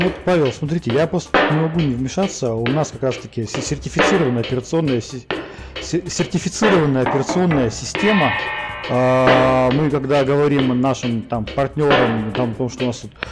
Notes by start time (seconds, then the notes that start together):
0.00 kick, closed hi-hat
0.45 closed hi-hat
0.90 kick, closed hi-hat
1.34 snare, closed hi-hat
1.79 closed hi-hat
2.22 closed hi-hat
2.66 kick, closed hi-hat
3.11 closed hi-hat
3.54 kick, closed hi-hat
3.99 snare, closed hi-hat
4.43 closed hi-hat
4.87 closed hi-hat
5.30 kick, closed hi-hat
5.76 closed hi-hat
6.19 closed hi-hat
6.62 snare
7.06 high tom
7.29 mid tom
7.51 mid tom
7.95 kick, crash
8.39 closed hi-hat
8.83 closed hi-hat
9.27 snare, closed hi-hat
9.71 kick, closed hi-hat
10.15 closed hi-hat
10.59 kick, closed hi-hat
11.03 closed hi-hat
11.47 closed hi-hat
11.91 snare, closed hi-hat
12.35 kick, closed hi-hat
12.80 closed hi-hat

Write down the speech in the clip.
вот, Павел, смотрите, я просто не могу не вмешаться. У нас как раз-таки сертифицированная операционная, сертифицированная операционная система мы когда говорим нашим там партнерам, там, потому что у нас тут,